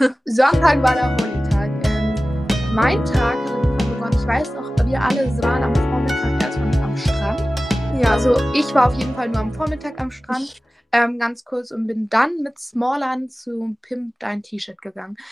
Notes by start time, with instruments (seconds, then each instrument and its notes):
0.53 fingered electric bass C#2, analog synth pad C#3 E3 G#3 B3 C#4, grand piano C#4 D#4 E4 B4, kick, closed hi-hat
0.87 mandolin F#5, closed hi-hat
1.02 fingered electric bass C#2
1.19 snare, closed hi-hat
1.34 fingered electric bass C#2
1.51 fingered electric bass C#3, kick, closed hi-hat
1.84 fingered electric bass C#2, mandolin E5, kick, closed hi-hat
2.16 fingered electric bass C#2, closed hi-hat
2.49 fingered electric bass B1, mandolin D#5, snare, closed hi-hat
2.81 fingered electric bass D2, grand piano C#4 D#4 E4 B4, closed hi-hat
3.14 fingered electric bass C#2, analog synth pad C#3 G#3 F4, grand piano C#4 F4 G#4 B4, mandolin B4, kick, closed hi-hat
3.47 closed hi-hat
3.63 fingered electric bass C#2, kick
3.79 snare, closed hi-hat
4.12 fingered electric bass C#2, kick, closed hi-hat
4.45 closed hi-hat
4.77 fingered electric bass B1, kick, closed hi-hat
5.10 snare, closed hi-hat
5.26 fingered electric bass C#2
5.42 fingered electric bass D#2, grand piano C#4 F4 G#4 B4, closed hi-hat
5.59 fingered electric bass D2
5.75 fingered electric bass C#2, grand piano C#4 E4 F#4 A4, analog synth pad C#4 E4 A4 G#5, kick, closed hi-hat
6.08 mandolin F#5, closed hi-hat
6.24 fingered electric bass C#2
6.40 snare, closed hi-hat
6.56 fingered electric bass C#2
6.73 fingered electric bass C#3, kick, closed hi-hat
7.05 fingered electric bass C#2, mandolin E5, kick, closed hi-hat
7.38 fingered electric bass C#2, closed hi-hat
7.57 mandolin E5
7.71 fingered electric bass B1, snare, closed hi-hat
8.03 fingered electric bass C#2, analog synth pad C#3 G#3 B3 E4 D#5, grand piano C#4 E4 G#4 B4, mandolin D#5, kick, closed hi-hat
8.36 fingered electric bass C#2, mandolin C#5, closed hi-hat
8.69 closed hi-hat
8.85 fingered electric bass C#2, kick
9.01 snare, closed hi-hat
9.34 fingered electric bass B1, analog polysynth C#4 E4 G#4, kick, closed hi-hat
9.67 kick, closed hi-hat
9.99 fingered electric bass C#2, kick, closed hi-hat
10.32 analog polysynth C#4 E4 G#4, snare, closed hi-hat
10.48 fingered electric bass C#2
10.64 fingered electric bass D#2, grand piano C#4 E4 G#4 B4, closed hi-hat
10.81 fingered electric bass D2